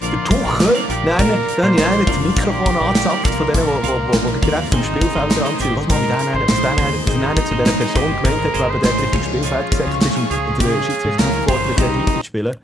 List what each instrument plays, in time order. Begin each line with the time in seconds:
Already playing: fretless electric bass A#1, overdriven electric guitar A#2 F3 A#3, grand piano D3 F3 A#3 D4 F4, analog synth pad A#4 D5 F5 D6
0.01 clean electric guitar F4 A#4 D5, flugelhorn F4, closed hi-hat
0.31 muted clean electric guitar stroke, kick, closed hi-hat
0.45 fretless electric bass A#1, clean electric guitar F4 A#4 D5
0.59 overdriven electric guitar A#2 F3 A#3, muted clean electric guitar stroke, snare, clap, closed hi-hat, tambourine
0.75 clean electric guitar F4 A#4 D5, closed hi-hat
0.89 fretless electric bass A#1, clean electric guitar F4 A#4 D5, flugelhorn G4, closed hi-hat
1.04 muted clean electric guitar stroke
1.16 overdriven electric guitar A#2 F3, fretless electric bass A#2, flugelhorn A#4, muted clean electric guitar stroke, kick, closed hi-hat
1.23 overdriven electric guitar A#3
1.34 muted clean electric guitar stroke
1.49 closed hi-hat
1.63 fretless electric bass A#2, flugelhorn C5, muted clean electric guitar stroke
1.77 fretless electric bass A#1, flugelhorn C5, muted clean electric guitar stroke, snare, clap, closed hi-hat, tambourine
1.92 muted clean electric guitar stroke, closed hi-hat
2.06 fretless electric bass F1, grand piano D3 F3 A#3 D4 F4, clean electric guitar F4 A#4 D5, analog synth pad C6, kick, open hi-hat
2.22 clean electric guitar F4 A#4 D5
2.36 fretless electric bass A#1, overdriven electric guitar A#2 F3 A#3, clean electric guitar F4 A#4 D5, flugelhorn G4, kick, closed hi-hat
2.66 muted clean electric guitar stroke, kick, closed hi-hat
2.81 fretless electric bass A#1, clean electric guitar F4 A#4 D5
2.94 overdriven electric guitar A#2 F3 A#3, snare, clap, closed hi-hat, tambourine
3.10 clean electric guitar F4 A#4 D5, closed hi-hat
3.24 fretless electric bass C2, clean electric guitar F4 A#4 D5, flugelhorn A#4, kick, closed hi-hat
3.40 muted clean electric guitar stroke
3.52 fretless electric bass A#1, overdriven electric guitar A#2 F3, flugelhorn A#4, muted clean electric guitar stroke, kick, closed hi-hat
3.59 overdriven electric guitar A#3
3.69 muted clean electric guitar stroke
3.84 fretless electric bass C2, clean electric guitar F4 A#4 D5, closed hi-hat
3.98 muted clean electric guitar stroke
4.13 fretless electric bass A#1, muted clean electric guitar stroke, snare, clap, closed hi-hat, tambourine
4.28 muted clean electric guitar stroke, closed hi-hat
4.42 fretless electric bass D#2, clean electric guitar F4 A#4 D5, kick, open hi-hat
4.57 clean electric guitar F4 A#4 D5
4.71 fretless electric bass G#1, overdriven electric guitar G#2 D#3 G#3, grand piano D#3 G#3 C4 D#4 G#4, flugelhorn D#4, clean electric guitar G#4 C5 D#5, analog synth pad G#4 C5 D#5 C6, kick, closed hi-hat
5.01 muted clean electric guitar stroke, kick, closed hi-hat
5.16 fretless electric bass G#1, clean electric guitar G#4 C5 D#5
5.30 overdriven electric guitar G#2 D#3, muted clean electric guitar stroke, snare, clap, closed hi-hat, tambourine
5.45 clean electric guitar G#4 C5 D#5, closed hi-hat
5.60 fretless electric bass G#1, flugelhorn G4, clean electric guitar G#4 C5 D#5, closed hi-hat
5.75 muted clean electric guitar stroke
5.87 overdriven electric guitar G#2 D#3, fretless electric bass G#2, flugelhorn A#4, muted clean electric guitar stroke, kick, closed hi-hat
5.94 overdriven electric guitar G#3
6.04 muted clean electric guitar stroke
6.19 closed hi-hat
6.34 fretless electric bass G#1, flugelhorn C5, muted clean electric guitar stroke
6.48 fretless electric bass A#1, flugelhorn C5, muted clean electric guitar stroke, snare, clap, closed hi-hat, tambourine
6.63 muted clean electric guitar stroke, closed hi-hat
6.78 fretless electric bass D#2, clean electric guitar G#4 C5 D#5, kick, open hi-hat
6.92 clean electric guitar G#4 C5 D#5
7.06 fretless electric bass G#1, overdriven electric guitar G#2 D#3 G#3, grand piano D#3 G#3 C4 D#4 G#4, flugelhorn D#4, clean electric guitar G#4 C5 D#5, kick, closed hi-hat
7.37 muted clean electric guitar stroke, kick, closed hi-hat
7.51 fretless electric bass G#1, clean electric guitar G#4 C5 D#5
7.65 overdriven electric guitar G#2 D#3 G#3, muted clean electric guitar stroke, snare, clap, closed hi-hat, tambourine
7.81 clean electric guitar G#4 C5 D#5, closed hi-hat
7.95 fretless electric bass G1, flugelhorn G4, clean electric guitar G#4 C5 D#5, kick, closed hi-hat
8.10 muted clean electric guitar stroke
8.24 fretless electric bass G#1, overdriven electric guitar G#2 D#3 G#3, flugelhorn A#4, muted clean electric guitar stroke, kick, closed hi-hat
8.39 muted clean electric guitar stroke
8.54 fretless electric bass G1, clean electric guitar G#4 C5 D#5, closed hi-hat
8.68 flugelhorn C5, muted clean electric guitar stroke
8.83 fretless electric bass G#1, flugelhorn C5, muted clean electric guitar stroke, snare, clap, closed hi-hat, tambourine
8.98 muted clean electric guitar stroke, closed hi-hat
9.12 fretless electric bass C#2, overdriven electric guitar C#3 G#3 C#4, grand piano F3 G#3 C#4 F4 G#4, clean electric guitar F4 G#4 C#5, analog synth pad C#5 F5 C#6, kick, crash
9.27 clean electric guitar F4 G#4 C#5
9.42 clean electric guitar F4 G#4 C#5, flugelhorn F4, closed hi-hat
9.72 muted clean electric guitar stroke, kick, closed hi-hat
9.86 fretless electric bass C#2, clean electric guitar F4 G#4 C#5
10.00 overdriven electric guitar C#3 G#3 C#4, muted clean electric guitar stroke, snare, clap, closed hi-hat, tambourine
10.16 clean electric guitar F4 G#4 C#5, closed hi-hat
10.30 fretless electric bass C#2, clean electric guitar F4 G#4 C#5, flugelhorn G#4, closed hi-hat
10.45 muted clean electric guitar stroke
10.58 overdriven electric guitar C#3 G#3, fretless electric bass C#3, flugelhorn G#4, muted clean electric guitar stroke, kick, closed hi-hat
10.65 overdriven electric guitar C#4
10.75 muted clean electric guitar stroke
10.90 closed hi-hat
11.04 fretless electric bass G#2, muted clean electric guitar stroke
11.19 fretless electric bass C#2, grand piano F3 G#3 C#4 F4 G#4, flugelhorn A#4, muted clean electric guitar stroke, snare, clap, closed hi-hat, tambourine
11.33 muted clean electric guitar stroke, closed hi-hat
11.48 fretless electric bass G1, clean electric guitar F4 G#4 C#5, flugelhorn C5, kick, open hi-hat
11.63 clean electric guitar F4 G#4 C#5
11.77 fretless electric bass C2, overdriven electric guitar C3 G3 C4, grand piano D#3 G3 C4 D#4 G4, clean electric guitar D#4 G4 C5, flugelhorn D#4, analog synth pad G4 C5 D#5 C6, kick, closed hi-hat
12.07 muted clean electric guitar stroke, kick, closed hi-hat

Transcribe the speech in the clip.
Der Tuchel, dann, da habe ich dann das Mikrofon angezapft von denen, die direkt am Spielfeld dran sind. Lass mal, wie der dann, was, der dann, was er dann zu dieser Person gemeint hat, die eben dort Richtung Spielfeld gesäckelt ist und der Schiedsrichter aufgefordert hat, weiterzuspielen.